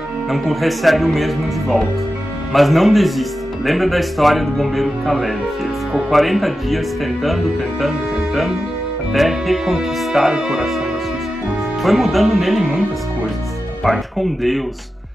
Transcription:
Already playing: D#3 C#4 G4 A#4 E5
0.08 A#3 C#4
0.43 A#4, frame drum
0.78 C#4 G4
0.96 D#2
1.12 G4, frame drum
1.47 G2 A#3
1.81 G2 G4, frame drum
2.15 A#3 C#4
2.33 D#2
2.50 G4, frame drum
2.84 A#3, frame drum
3.18 A#3 G4, frame drum
3.53 C#4, frame drum
3.86 D#2 G4, frame drum
4.21 G#1 B3 C#4 F#4 B4
4.25 G#4
4.38 G#1
4.55 G#4
4.89 A#2 C#4 F#4
5.23 G#4
5.42 A#4
5.57 C#4 G#4
5.76 G#1
5.92 G#4
6.27 C#4
6.61 G#1 G#3 B3 G#4 B4
6.79 D#2
6.96 B3
7.30 F#2 G#4
7.64 B3 D#4
7.99 G#4
8.17 D#2
8.33 B3
8.67 B4
9.01 G#1 B3 E4 F#4
9.06 C#5
9.20 C#2
9.36 F#4
9.70 D#2 B3 B4
10.04 F#4
10.25 D#5
10.39 B3 C#5
10.58 C#2
10.74 F#4
11.08 B3
11.42 G#1 C#4 D#4 F#4 G#4 D#5
11.61 A#1
11.78 A#3
12.12 C#2 F#4
12.47 A#3 E4
12.82 D#4 F#4
12.99 A#1
13.16 A#3
13.49 A#4
13.83 G#1 B3 C#4 G#4 B4, frame drum

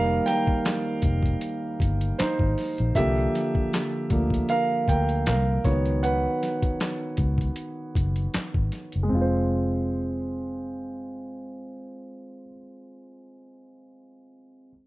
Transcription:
Already playing: F1 D#3 G3 A#3 G4 A#4 D#5 F5
0.26 A#4 G5, snare, closed hi-hat
0.47 kick
0.65 snare, clap, closed hi-hat
1.02 F1, kick, closed hi-hat
1.23 kick, closed hi-hat
1.41 closed hi-hat
1.80 G1, kick, closed hi-hat
2.01 closed hi-hat
2.19 D#4 C5, muted fingered electric bass stroke, snare, clap, closed hi-hat
2.39 G#1, kick
2.58 snare, open hi-hat
2.78 A#1, closed hi-hat
2.95 C2 D3 F3 A#3 G4 E5, kick, closed hi-hat
3.35 snare, closed hi-hat
3.55 kick
3.73 snare, clap, closed hi-hat
4.10 D2 D3 F3 A#3, kick, closed hi-hat
4.30 kick, closed hi-hat
4.49 A#4 F5, closed hi-hat
4.88 D2 A#4 G5, kick, closed hi-hat
5.09 closed hi-hat
5.26 C2 A#4 F5, snare, clap, closed hi-hat
5.65 C#2 D#3 F#3 B3 F#4 C#5, kick, snare, closed hi-hat
5.85 closed hi-hat
6.03 B4 F#5, closed hi-hat
6.43 snare, closed hi-hat
6.62 kick, closed hi-hat
6.80 snare, clap, closed hi-hat
7.17 C#2, kick, closed hi-hat
7.38 kick, closed hi-hat
7.56 closed hi-hat
7.95 F#1, kick, closed hi-hat
8.16 closed hi-hat
8.34 muted fingered electric bass stroke, snare, clap, closed hi-hat
8.54 G#1, kick
8.72 snare, closed hi-hat
8.92 F#1, closed hi-hat
9.03 G#3
9.09 F1 C4
9.15 F4
9.21 C5

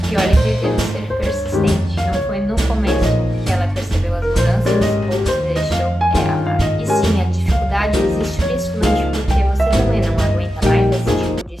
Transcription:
Already playing: F2
0.03 snare
0.18 D#5, snare
0.33 A#2 C5, brush sweep, kick, snare, crash
0.62 F3 A#3 D#4 G#4
0.78 G#2, kick, snare, hi-hat pedal
1.10 C5
1.22 G2 C#5, brush sweep, kick, snare
1.52 D#3 G#3 C#4 G4
1.67 F2, kick, snare, hi-hat pedal
1.97 F5, snare
2.12 C#2 C#5, brush sweep, kick, snare
2.56 C2, kick, snare, hi-hat pedal
2.85 F3 A#3 D#4 G#4 C#5, snare
3.01 A#1 D#5, brush sweep, kick, snare
3.46 G1, kick, snare, hi-hat pedal
3.76 snare
3.91 F1, brush sweep, kick, snare
4.22 A#4
4.36 A#1 C5, kick, snare, hi-hat pedal
4.65 G#3 C#4 G4 A#4 D5, snare
4.81 G#1 D#5, brush sweep, kick, snare
5.11 G4, snare
5.25 D#2 C5, kick, snare, hi-hat pedal
5.55 D#5, snare
5.69 F2 F5, brush sweep, kick, snare
6.01 G#5
6.13 G2 D#3 C#4 F4 G#4 G5, kick, snare, hi-hat pedal
6.47 F5
6.59 G#2 D#5, brush sweep, kick, snare
6.87 G#3 C#4 G4 A#4 G#5
7.03 F2, kick, snare, hi-hat pedal
7.48 C#2 F5, brush sweep, kick, snare
7.80 D#5
7.93 D#2 F3 A#3 D#4 G4, kick, snare, hi-hat pedal
8.24 snare
8.38 F2 C#5, brush sweep, kick, snare
8.81 C#2 F3 A#3 D#4 G#4, kick, snare, hi-hat pedal
8.85 F5
9.13 snare
9.28 C2 G5, brush sweep, kick, snare
9.60 E5
9.72 G#1 G3 A#3 C4 E4, kick, snare, hi-hat pedal
10.02 snare
10.18 G1 D#5, brush sweep, kick, snare
10.47 muted upright bass stroke
10.62 A#1 G3 A#3 D#4 G4, kick, snare, hi-hat pedal
10.66 G5
10.92 snare
11.06 F1 F3 A#3 D#4 G#4, brush sweep, kick, snare
11.22 snare
11.37 snare

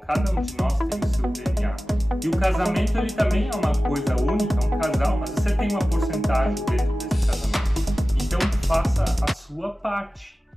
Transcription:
0.15 G#3 D#4, kick, closed hi-hat
0.26 closed hi-hat
0.37 B3 G#4
0.48 closed hi-hat
0.58 F#3 G#5, kick, closed hi-hat
0.70 closed hi-hat
0.80 E4
0.92 G#3, closed hi-hat
1.02 G#3, kick, closed hi-hat
1.13 closed hi-hat
1.24 B3
1.35 closed hi-hat
1.46 F#3, kick, closed hi-hat
1.57 G#3, closed hi-hat
1.79 closed hi-hat
1.89 G#3, kick, closed hi-hat
2.00 closed hi-hat
2.11 B3
2.22 closed hi-hat
2.33 F#3, kick, closed hi-hat
2.44 closed hi-hat
2.54 E4
2.66 G#3, closed hi-hat
2.76 G#3, kick, closed hi-hat
2.87 closed hi-hat
2.98 B3
3.09 closed hi-hat
3.20 F#3, kick, closed hi-hat
3.31 G#3, closed hi-hat
3.52 closed hi-hat
3.63 G#3, kick, closed hi-hat
3.74 closed hi-hat
3.85 B3
3.96 closed hi-hat
4.07 F#3, kick, closed hi-hat
4.18 closed hi-hat
4.28 E4
4.40 G#3, closed hi-hat
4.50 G#3, kick, closed hi-hat
4.61 closed hi-hat
4.72 B3
4.83 closed hi-hat
4.94 F#3, kick, closed hi-hat
5.05 G#3, closed hi-hat
5.27 closed hi-hat
5.37 G#3, kick, closed hi-hat
5.48 closed hi-hat
5.59 B3
5.70 closed hi-hat
5.81 F#3, kick, closed hi-hat
5.92 closed hi-hat
6.02 E4
6.13 G#3, closed hi-hat
6.24 G#3, kick, closed hi-hat
6.35 closed hi-hat
6.46 G#3
6.57 closed hi-hat
6.68 E4, kick, closed hi-hat
6.79 B3, closed hi-hat
7.00 closed hi-hat
7.11 G#3, kick, closed hi-hat, crash
7.22 G#1, closed hi-hat
7.33 G#1 B3, open hi-hat
7.44 G#1, closed hi-hat
7.55 F#3, kick, clap, closed hi-hat
7.66 G#1, closed hi-hat
7.76 G#1 E4, open hi-hat
7.87 G#1 G#3, closed hi-hat
7.98 G#3, kick, closed hi-hat
8.09 G#1, closed hi-hat
8.20 G#1 B3, open hi-hat
8.31 G#1, closed hi-hat
8.41 F#3, kick, clap, closed hi-hat
8.52 F#1 G#3, closed hi-hat
8.63 F#1, open hi-hat
8.74 F#1, closed hi-hat
8.85 G#3, kick, closed hi-hat
8.96 G#2, closed hi-hat
9.07 A#1 B3, open hi-hat
9.18 A#1, closed hi-hat
9.28 F#3, kick, clap, closed hi-hat

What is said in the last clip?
Cada um de nós tem o seu DNA. E o casamento ele também é uma coisa única, é um casal, mas você tem uma porcentagem dentro desse casamento. Então faça a sua parte.